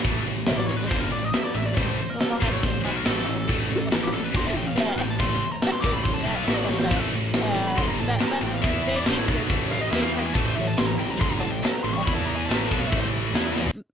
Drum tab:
CC |----------------|----------------|----------------|----------------|
HH |o---o---o---o---|o---o---o---o---|o---o---o---o---|o---o---o---o---|
SD |----o-------o---|----o-------o---|----o-------o---|----o-------o-oo|
FT |----------------|----------------|----------------|----------------|
BD |o-------o-------|o-----o-o-------|o-------o-------|o-----o-o-------|

CC |x---------------|----------------|----------------|----------------|
HH |----o---o---o---|o---o---o---o---|o---o---o---o---|o---o---o---o---|
SD |----o-------o---|----o-------o---|----o-------o---|----o-------o-o-|
FT |----------------|----------------|----------------|---------------o|
BD |o-------o-------|o-----o-o-------|o-------o-------|o-----o-o-------|